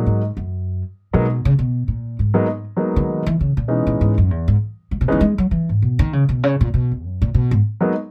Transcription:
Already playing: F#3 G#3 A#3 D#4
0.06 G#2
0.37 F#2
1.13 B2 F#3 G#3 A#3 B3 D#4
1.45 C#3
1.59 B2
1.88 A#2
2.19 G#2
2.34 F#3 G#3 A#3 B3 D#4
2.77 F#3 G#3 A#3 B3 D#4
2.96 D3
3.10 D#3
3.26 E3
3.41 C#3
3.57 A#2
3.68 B2 E3 G#3 B3 C#4 D#4
3.87 A#2
4.01 G#2
4.18 F#2
4.31 E2
4.48 G#2
4.91 G#2
5.01 B2
5.08 E3 G#3 B3 C#4 D#4
5.12 D#3
5.21 G#3
5.38 F#3
5.51 E3
5.69 G#2
5.82 B2
5.99 D#3
6.13 C#3
6.29 B2
6.43 C#3
6.61 A#2
6.74 B2
6.92 D#2
7.04 F#2
7.22 A#2
7.34 B2
7.51 G#2
7.81 F#3 G#3 A#3 B3 D#4

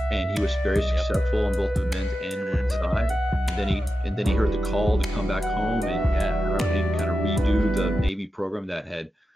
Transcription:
Already playing: C2 E5
0.20 G2
0.36 C2 D5, finger snap, closed hi-hat
0.75 B1 D#5, kick, closed hi-hat
1.14 B1 B4, closed hi-hat
1.53 closed hi-hat
1.75 B1, kick, closed hi-hat
1.92 B4, finger snap, closed hi-hat
2.31 closed hi-hat
2.53 B1, kick
2.70 D#5, closed hi-hat
2.92 B1 E5, kick
3.09 F#5, closed hi-hat
3.32 B1, kick
3.48 finger snap, closed hi-hat
3.70 B1, kick
3.87 closed hi-hat
4.10 B2
4.24 E1 E3 F#3 G3 D4 E4 F#4, kick, closed hi-hat
4.29 G3 B4
4.65 F#1, closed hi-hat
4.87 E1, kick
5.03 finger snap, closed hi-hat
5.42 F#5, closed hi-hat
5.82 E5, closed hi-hat
6.04 E1, kick
6.20 closed hi-hat
6.59 E2 D5, finger snap, closed hi-hat
6.94 D#5
6.99 E5, closed hi-hat
7.36 G1 D3 G3 B3 D4 E4 B4, kick, closed hi-hat
7.41 B4
7.77 closed hi-hat
7.99 G1, kick

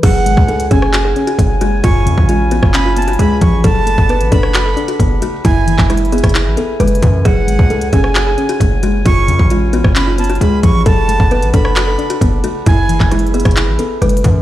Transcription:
0.03 F#1 F#3 G#4 C#5 F#5 G#5, kick, closed hi-hat, crash
0.26 G#1 G#3, closed hi-hat
0.37 C#2, kick
0.48 A3 A4, closed hi-hat
0.60 closed hi-hat
0.71 F#1 C#4 G#4 G#5, kick, closed hi-hat
0.82 cross-stick
0.93 F#4, clap, closed hi-hat
1.05 G#4
1.16 C#4, closed hi-hat
1.27 F#4, closed hi-hat
1.38 F#1 A3, kick, closed hi-hat
1.61 G#3 F#4, closed hi-hat
1.83 F#1 F#2 F4 F5 B5 C#6, kick, closed hi-hat
2.06 F#2 C#3, closed hi-hat
2.18 A1, kick
2.29 G#3 F4, closed hi-hat
2.51 B3 F#4, closed hi-hat
2.63 F#1, kick, cross-stick
2.74 C#4 B5, clap, closed hi-hat
2.86 F4
2.96 B3 A5, closed hi-hat
3.02 closed hi-hat
3.08 F#4, closed hi-hat
3.13 closed hi-hat
3.19 C#2 G#3 G#4 B5, closed hi-hat
3.41 A1 F3 C#6, kick, closed hi-hat
3.64 F#1 F#3 A4 D5 F#5 A5, kick, closed hi-hat
3.87 A3, closed hi-hat
3.98 F#1, kick
4.09 B3 B4, closed hi-hat
4.21 A1, closed hi-hat
4.32 F#1 D4 A4 B5, kick, closed hi-hat
4.43 cross-stick
4.54 F#4, clap, closed hi-hat
4.66 A4
4.77 D4, closed hi-hat
4.88 F#4, closed hi-hat
5.00 F#1 B3, kick, closed hi-hat
5.22 A3 F#4, closed hi-hat
5.44 F#1 F#2 E4 B4 E5 G#5, kick, closed hi-hat
5.67 E3, closed hi-hat
5.78 F#1, kick, clap
5.90 G#3 E4, cross-stick, closed hi-hat
5.97 closed hi-hat
6.05 closed hi-hat
6.12 B3 G#4, closed hi-hat
6.18 closed hi-hat
6.24 F#1, kick, cross-stick, closed hi-hat
6.29 closed hi-hat
6.35 E4, clap, closed hi-hat
6.46 A1
6.57 B3 A4, closed hi-hat
6.80 F#1 G#3 B4, closed hi-hat
6.88 closed hi-hat
6.95 closed hi-hat
7.02 F#2 E3, kick, closed hi-hat
7.25 F#1 F#3 G#4 C#5 F#5, kick, closed hi-hat
7.48 G#1 G#3, closed hi-hat
7.59 C#2, kick
7.70 A3 A4, closed hi-hat
7.81 closed hi-hat
7.93 F#1 C#4 G#4 G#5, kick, closed hi-hat
8.04 cross-stick
8.15 F#4, clap, closed hi-hat
8.27 G#4
8.38 C#4, closed hi-hat
8.49 F#4, closed hi-hat
8.60 F#1 A3, kick, closed hi-hat
8.83 G#3 F#4, closed hi-hat
9.05 F#1 F#2 F4 C#5 F5 B5 C#6, kick, closed hi-hat
9.28 F#2 C#3, closed hi-hat
9.39 A1, kick
9.50 G#3 F4, closed hi-hat
9.73 B3 F#4, closed hi-hat
9.84 F#1, kick, cross-stick
9.96 C#4 B5, clap, closed hi-hat
10.07 F4
10.18 B3 A5, closed hi-hat
10.24 closed hi-hat
10.30 F#4, closed hi-hat
10.35 closed hi-hat
10.41 C#2 G#3 G#4 B5, closed hi-hat
10.63 A1 F3 C#6, kick, closed hi-hat
10.86 F#1 F#3 A4 D5 F#5 A5, kick, closed hi-hat
11.09 A3, closed hi-hat
11.20 F#1, kick
11.31 B3 B4, closed hi-hat
11.42 A1, closed hi-hat
11.54 F#1 D4 A4 B5, kick, closed hi-hat
11.65 cross-stick
11.76 F#4, clap, closed hi-hat
11.88 A4
11.98 D4, closed hi-hat
12.10 F#4, closed hi-hat
12.21 F#1 B3, kick, closed hi-hat
12.44 A3 F#4, closed hi-hat
12.66 F#1 F#2 E4 G#4 B4 E5 G#5, kick, closed hi-hat
12.89 E3, closed hi-hat
13.00 F#1, kick, clap
13.11 G#3 E4, cross-stick, closed hi-hat
13.19 closed hi-hat
13.27 closed hi-hat
13.34 B3 G#4, closed hi-hat
13.40 closed hi-hat
13.45 F#1, kick, cross-stick, closed hi-hat
13.51 closed hi-hat
13.56 E4, clap, closed hi-hat
13.68 A1
13.79 B3 A4, closed hi-hat
14.02 F#1 G#3 B4, closed hi-hat
14.09 closed hi-hat
14.17 closed hi-hat
14.24 F#2 E3, kick, closed hi-hat

